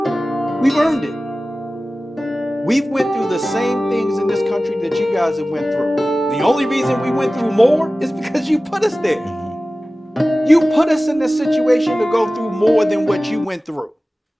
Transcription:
0.05 3.39 A#2 medium
0.05 6.83 D3 medium
0.05 0.47 A#3 medium
0.05 1.73 F4 medium
0.48 0.69 G3 soft
0.69 3.45 A#3 soft
2.17 3.39 D4 soft
3.00 3.21 G4 medium
3.22 3.42 A4 medium
3.43 6.78 G2 medium
3.43 4.28 G4 loud
4.29 4.90 A#4 medium
4.91 5.97 A#4 loud
5.57 6.77 D4 soft
5.97 6.39 A4 loud
6.39 10.16 G4 medium
6.82 10.11 C3 medium
6.82 10.23 F3 medium
6.82 7.25 G3 medium
6.82 7.26 F4 medium
7.26 10.17 G3 soft
7.26 8.92 F4 soft
8.92 10.19 F4 soft
10.16 13.05 C3 medium
10.16 10.59 D#4 loud
10.61 11.43 D#4 loud
11.45 11.85 D#4 medium
11.86 12.66 F4 loud
12.25 13.44 A3 soft
12.67 13.07 D#4 loud
13.06 13.45 C3 medium
13.06 13.45 D4 medium

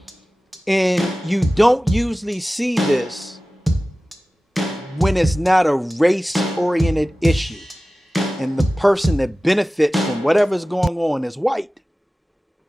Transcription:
0.08 closed hi-hat medium
0.53 closed hi-hat medium
0.97 snare loud
0.97 closed hi-hat medium
1.42 kick medium
1.42 closed hi-hat medium
1.87 kick medium
1.87 closed hi-hat medium
2.32 closed hi-hat medium
2.77 snare loud
2.77 closed hi-hat medium
3.22 closed hi-hat medium
3.66 kick medium
3.66 closed hi-hat medium
4.11 closed hi-hat medium
4.56 snare loud
4.56 closed hi-hat medium
5.01 kick medium
5.01 closed hi-hat medium
5.23 kick medium
5.46 closed hi-hat medium
5.91 closed hi-hat medium
6.35 snare loud
6.35 closed hi-hat medium
6.80 kick medium
6.80 closed hi-hat medium
7.25 kick medium
7.25 closed hi-hat medium
7.25 crash medium
7.70 closed hi-hat medium
8.15 snare loud
8.15 closed hi-hat medium
8.59 kick medium
8.59 closed hi-hat medium
9.04 kick medium
9.04 closed hi-hat medium
9.49 closed hi-hat medium
9.93 snare loud
9.93 closed hi-hat medium
10.38 closed hi-hat medium
10.83 kick medium
10.83 closed hi-hat medium

